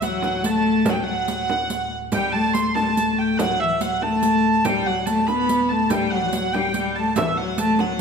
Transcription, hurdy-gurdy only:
0.03 0.46 F#5 medium
0.46 0.89 A5 loud
0.89 0.94 F#5 medium
0.89 1.03 G5 medium
1.03 1.94 F#5 loud
2.13 2.32 G5 loud
2.32 2.54 A5 loud
2.54 2.76 C6 loud
2.75 3.18 A5 loud
3.18 3.38 G5 medium
3.38 3.60 F#5 loud
3.60 3.81 E5 loud
3.81 4.02 F#5 loud
4.02 4.65 A5 loud
4.65 4.86 G5 loud
4.86 5.07 F#5 loud
5.06 5.27 A5 loud
5.27 5.69 B5 loud
5.69 5.90 A5 medium
5.90 6.10 G5 loud
6.10 6.53 F#5 loud
6.53 6.96 G5 loud
6.96 7.17 A5 medium
7.17 7.37 E5 loud
7.37 7.58 F#5 loud
7.58 7.80 A5 loud
7.80 8.00 F#5 loud

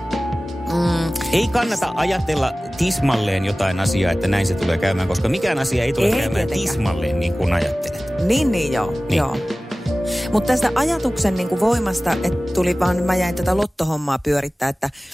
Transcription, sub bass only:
0.00 0.13 A#1 loud
0.12 0.46 C#2 loud
0.49 0.83 C#2 medium
0.86 1.57 C2 loud
1.83 1.89 A#1 soft
1.99 2.34 A#1 medium
2.73 3.08 A1 medium
3.86 4.57 A#1 loud
4.82 4.89 C2 soft
4.99 5.33 C2 medium
5.73 6.12 A#1 medium
6.11 6.46 C#2 loud
6.48 6.83 C#2 medium
6.86 7.57 C2 loud
7.82 7.89 A#1 soft
7.98 8.33 A#1 medium
8.37 8.71 A#1 loud
8.73 9.08 G1 medium
9.86 11.16 A#1 loud
11.19 11.34 A1 loud
11.73 12.08 A#1 loud
12.12 12.82 C#2 loud
12.86 13.64 C2 loud

